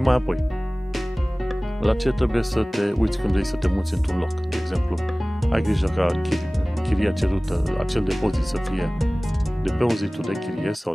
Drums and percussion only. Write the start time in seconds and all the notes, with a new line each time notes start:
0.05 kick
0.39 kick
0.95 snare, clap
1.17 kick
1.51 cross-stick
1.84 kick
2.18 kick
2.74 snare, clap
2.96 kick
3.30 kick
3.63 kick, closed hi-hat
3.86 open hi-hat
3.97 kick
4.08 closed hi-hat
4.30 closed hi-hat
4.53 snare, clap, closed hi-hat
4.75 kick, closed hi-hat
4.98 closed hi-hat
5.09 cross-stick
5.42 kick, closed hi-hat
5.65 open hi-hat
5.76 kick
5.87 closed hi-hat
6.10 closed hi-hat
6.32 snare, clap, closed hi-hat
6.54 kick, closed hi-hat
6.77 closed hi-hat
6.88 kick
7.22 kick, closed hi-hat
7.44 open hi-hat
7.55 kick
7.66 closed hi-hat
7.89 closed hi-hat
8.11 snare, clap, closed hi-hat
8.34 kick, closed hi-hat
8.56 closed hi-hat
8.67 cross-stick
9.01 kick, closed hi-hat
9.23 closed hi-hat, open hi-hat
9.29 closed hi-hat
9.34 kick, closed hi-hat
9.40 closed hi-hat
9.46 closed hi-hat
9.68 closed hi-hat
9.90 snare, clap, closed hi-hat
10.13 closed hi-hat
10.24 closed hi-hat
10.35 closed hi-hat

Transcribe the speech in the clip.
mai apoi, la ce trebuie să te uiți când vrei să te muți într-un loc? De exemplu, ai grijă ca chiria cerută, acel depozit să fie depozitul de chirie sau